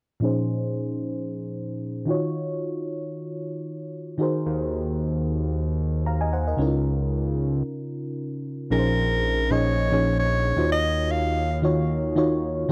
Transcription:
0.20 fm electric piano A#2 F3 C#4 D#4 G#4
0.25 fm electric piano C5
2.05 fm electric piano D#3 D#4 F4 F#4
2.10 fm electric piano C#5
4.18 fm electric piano D#3 D#4 F#4 G#4 A#4
4.23 fm electric piano C5
4.46 analog synth bass D#2
6.06 fm electric piano F5 A#5
6.21 fm electric piano D#5 G#5
6.33 fm electric piano C5 F#5
6.47 fm electric piano A#4 D#5
6.57 analog synth bass C#2, fm electric piano C#3 C#4 D#4 E4
6.62 fm electric piano A#4
6.67 fm electric piano F4
8.70 analog synth bass A#1, fm electric piano A#2 F3 C#4 D#4 G#4 A#4, soprano saxophone A#4
8.79 fm electric piano C5
9.50 fm electric piano A#2 F3 C#4 D#4 G#4 D#5, soprano saxophone C#5
9.91 fm electric piano A#2 F3 C#4 D#4 G#4 C#5
10.19 soprano saxophone C#5
10.56 analog synth bass D#2, fm electric piano D#3 D#4 F4 F#4 C5
10.65 fm electric piano C#5
10.72 soprano saxophone D#5
11.11 soprano saxophone F5
11.62 fm electric piano D#3 D#4 F4 F#4 C#5
12.16 fm electric piano D#3 D#4 F4 F#4 C#5
12.69 fm electric piano D#3

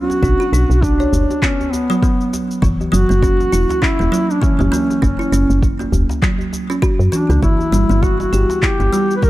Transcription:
Already playing: duduk F#4
0.10 djembe slap, shaker
0.23 fm bass B1, kalimba D4, kick, shaker
0.40 kalimba F#4, shaker
0.53 fm bass B1, kalimba D4, shaker
0.70 fm bass B1, shaker
0.82 duduk D4, kick, shaker
1.00 kalimba C#5, djembe slap, shaker
1.13 fm bass F#1, djembe bass, shaker
1.30 djembe slap, djembe tone, shaker
1.42 kalimba B3, duduk C#4, kick, clap, shaker
1.61 djembe tone, shaker
1.72 duduk B3, djembe slap, shaker
1.90 kalimba F#3, shaker
2.02 kalimba B3, kick, shaker
2.21 shaker
2.33 djembe slap, shaker
2.51 shaker
2.62 fm bass F#1, kalimba E3, kick, shaker
2.81 djembe tone, shaker
2.92 fm bass F#1, kalimba F#3, duduk F#4, shaker
3.09 fm bass F#1, kalimba A#3, shaker
3.22 kalimba C#4, kick, shaker
3.40 djembe slap, shaker
3.52 fm bass E1, kalimba E4, shaker
3.69 djembe slap, djembe tone, shaker
3.82 kalimba C#4, duduk E4, kick, clap, shaker
3.99 fm bass E1, kalimba A#3, djembe tone, shaker
4.12 kalimba F#3, shaker
4.31 duduk D4, shaker
4.42 kalimba E3, duduk C#4, kick, shaker
4.59 fm bass F#1, kalimba F#3, djembe tone, shaker
4.72 kalimba A#3, djembe tone, shaker
4.90 djembe slap, shaker
5.02 fm bass F#1, kalimba C#4, duduk C#4, kick, shaker
5.19 kalimba E4, shaker
5.32 fm bass F#1, kalimba C#4, shaker
5.50 fm bass F#1, shaker
5.62 kick, shaker
5.79 kalimba A#3, djembe slap, shaker
5.92 fm bass E1, djembe bass, shaker
6.09 djembe slap, djembe tone, shaker
6.22 kalimba F#3, kick, clap, shaker
6.39 djembe tone, shaker
6.53 djembe slap, shaker
6.70 kalimba C#4, shaker
6.82 kalimba F#4, kick, shaker
6.99 fm bass F#2, shaker
7.12 kalimba E3, duduk D4, djembe slap, shaker
7.30 fm bass C#2, kalimba A#3, shaker
7.43 fm bass G1, kalimba E3, duduk E4, kick, shaker
7.59 djembe tone, shaker
7.72 fm bass G1, kalimba G3, shaker
7.89 fm bass G1, kalimba B3, shaker
8.03 kalimba E4, duduk F#4, kick, shaker
8.20 duduk F#4, djembe slap, shaker
8.33 fm bass G1, kalimba G4, shaker
8.49 djembe slap, djembe tone, shaker
8.62 kalimba E4, duduk G4, kick, clap, shaker
8.80 fm bass G1, kalimba B3, djembe tone, shaker
8.93 kalimba G3, shaker
9.11 shaker
9.17 duduk B4
9.22 kalimba E3, duduk A#4, kick, shaker

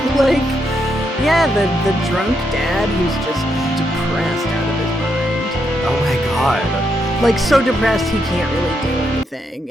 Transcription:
Already playing: distorted electric guitar A4
0.07 picked electric bass D1, distorted electric guitar D2 A2 D3 A3 C4 F4, harmonium F3 C4 D5 A5, cello C4, vibraphone D5
0.35 distorted electric guitar D3 A3 C4 F4
0.49 distorted electric guitar D3 A3 C4 F4
0.62 distorted electric guitar D2 A2 D3 A3 C4 F4, cello A4, vibraphone C5
0.76 distorted electric guitar D3 A3 C4 F4
0.89 distorted electric guitar D3 A3 C4 F4, muted distorted electric guitar stroke
1.03 distorted electric guitar D3 A3 C4 F4
1.17 picked electric bass A1, cello G4
1.31 distorted electric guitar D3 A3 C4 F4
1.44 picked electric bass A1, distorted electric guitar D3 A3 C4 F4, vibraphone F5
1.58 distorted electric guitar D3 A3 C4 F4
1.71 distorted electric guitar D2 A2 D3 A3 C4 F4
1.86 distorted electric guitar D3 A3 C4 F4
1.98 distorted electric guitar D3 A3 C4 F4, cello F4, vibraphone D5
2.13 distorted electric guitar D3 A3 C4 F4
2.25 picked electric bass D1, distorted electric guitar D2 A2 D3 A3 C4, cello E4, harmonium D5
2.29 distorted electric guitar F4
2.54 distorted electric guitar D3 A3 C4 F4, vibraphone C5
2.67 distorted electric guitar D3 A3 C4 F4
2.81 distorted electric guitar D2 A2 D3 A3 C4 F4, vibraphone E5
2.94 distorted electric guitar D3 A3 C4 F4
3.06 distorted electric guitar D3 A3 C4, cello D4, muted distorted electric guitar stroke
3.11 distorted electric guitar F4
3.21 distorted electric guitar D3 A3 C4 F4
3.34 picked electric bass A1, cello C4, vibraphone F5
3.49 distorted electric guitar D3 A3 C4 F4
3.62 picked electric bass A1, distorted electric guitar D3 A3 C4 F4
3.76 distorted electric guitar D3 A3 C4 F4
3.90 distorted electric guitar D2 A2 D3 A3 C4, cello F4, vibraphone C5
3.94 distorted electric guitar F4
4.03 distorted electric guitar D3 A3 C4 F4
4.18 distorted electric guitar D3 A3 C4 F4
4.30 distorted electric guitar D3 A3 C4 F4
4.42 picked electric bass A1, distorted electric guitar A2 E3 A3, cello E4, harmonium G4 E5, vibraphone D5
4.47 distorted electric guitar C4 E4 A4
4.72 distorted electric guitar A3 C4 E4 A4
4.85 distorted electric guitar A3 C4 E4 A4
4.98 distorted electric guitar A2 E3 A3 C4 E4, cello C5, vibraphone C5
5.02 distorted electric guitar A4
5.13 distorted electric guitar A3 C4 E4 A4
5.26 distorted electric guitar A3 C4 E4 A4, muted distorted electric guitar stroke
5.41 distorted electric guitar A3 C4 E4 A4
5.53 picked electric bass E1, cello B4
5.68 distorted electric guitar A3 C4 E4 A4
5.81 picked electric bass E1, distorted electric guitar A3 C4 E4 A4, vibraphone E5
5.95 distorted electric guitar A3 C4 E4 A4
6.08 distorted electric guitar A2 E3 A3 C4 E4 A4
6.23 distorted electric guitar A3 C4 E4 A4
6.35 distorted electric guitar A3 C4 E4 A4, cello A4, vibraphone D5
6.49 distorted electric guitar A3 C4 E4 A4
6.63 picked electric bass A1, distorted electric guitar A2 E3 A3 C4 E4 A4, cello G4
6.91 distorted electric guitar A3 C4 E4 A4, vibraphone C5
7.04 distorted electric guitar A3 C4 E4 A4
7.18 distorted electric guitar A2 E3 A3 C4 E4 A4, vibraphone D5
7.31 distorted electric guitar A3 C4 E4 A4
7.44 distorted electric guitar A3 C4 E4, cello F4, muted distorted electric guitar stroke
7.48 distorted electric guitar A4
7.58 distorted electric guitar A3 C4 E4 A4
7.72 picked electric bass E1, cello E4, vibraphone E5
7.86 distorted electric guitar A3 C4 E4 A4
7.99 picked electric bass E1, distorted electric guitar A3 C4 E4 A4
8.13 distorted electric guitar A3 C4 E4 A4
8.25 distorted electric guitar A2 E3 A3 C4 E4, cello D4, vibraphone C5
8.30 distorted electric guitar A4
8.40 distorted electric guitar A3 C4 E4 A4
8.54 distorted electric guitar A3 C4 E4 A4
8.68 distorted electric guitar A3 C4 E4 A4
8.81 picked electric bass D1, distorted electric guitar D2 A2 D3 A3 C4, cello C4, harmonium F4 D5, vibraphone D5
8.85 distorted electric guitar F4
9.08 distorted electric guitar D3 A3 C4 F4

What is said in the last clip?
like, yeah, the the drunk dad who's just depressed out of his mind. oh my god Like so depressed he can't really do anything.